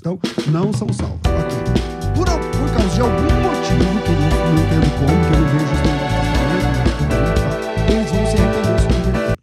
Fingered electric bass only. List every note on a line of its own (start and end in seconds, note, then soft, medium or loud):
1.25 1.36 E1 loud
1.67 1.75 B1 medium
2.03 2.23 G1 medium
2.54 2.73 A1 medium
2.93 3.02 B1 medium
3.04 3.15 E1 medium
3.19 3.27 D#1 medium
3.30 3.41 E1 medium
3.70 3.78 B1 medium
4.06 4.26 G1 medium
4.57 4.77 G1 medium
4.96 5.05 E1 medium
5.07 5.28 E2 medium
5.33 5.45 B1 medium
5.73 5.82 D2 medium
6.10 6.30 A1 medium
6.62 6.81 B1 medium
7.00 7.09 D2 medium
7.11 7.26 A1 medium
7.26 7.35 G#1 medium
7.37 7.48 A1 medium
7.77 7.86 A1 medium
8.13 8.34 A1 loud
8.38 8.50 A2 loud
8.64 8.76 A2 loud
8.79 8.90 A1 medium
8.90 9.01 B1 medium
9.04 9.13 B1 medium
9.29 9.35 A1 medium